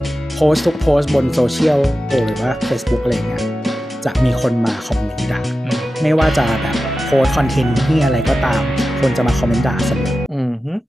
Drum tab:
CC |--------|--------|--------|x-------|
HH |xxxxxxxx|xxxxxxxx|xxxxxxxx|-xxxxxxx|
SD |--o---o-|--o---o-|--o---o-|--o---o-|
BD |---o---o|---o----|o--o----|o---o---|

CC |--------|
HH |xxxxxxxx|
SD |--o---o-|
BD |o---o---|